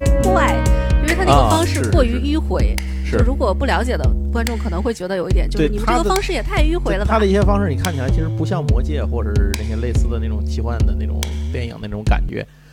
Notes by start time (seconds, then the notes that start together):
Already playing: C3 B3 D4 E4 C#5
0.06 B1, kick, closed hi-hat
0.19 B2 A#3
0.23 A#3 C#4 D#4, closed hi-hat
0.28 D#4 C#5
0.48 closed hi-hat
0.66 B1, kick, closed hi-hat
0.90 kick
1.08 clap, closed hi-hat
1.32 F#2, kick, closed hi-hat
1.50 closed hi-hat, open hi-hat
1.63 closed hi-hat
1.75 closed hi-hat
1.84 closed hi-hat
1.93 C#2, kick
2.60 C2, kick
2.78 finger snap
3.19 C#2, kick
4.04 C#2, kick
4.47 finger snap
5.31 F#1, kick
6.16 finger snap
6.57 F#1, kick
7.00 C#2
7.42 F#2, kick
7.85 finger snap
8.08 A2, kick
8.51 D3
8.69 D2, kick
9.36 D2, kick
9.54 finger snap
9.95 D2, kick
10.80 D2, kick
11.23 finger snap
11.47 E2
12.07 E1, kick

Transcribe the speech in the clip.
怪，因为他那个方式过于迂回。是，如果不了解的观众可能会觉得有一点，就是你们这个方式也太迂回了吧？他的一些方式，你看起来其实不像魔戒，或者是那些类似的那种奇幻的那种电影那种感觉。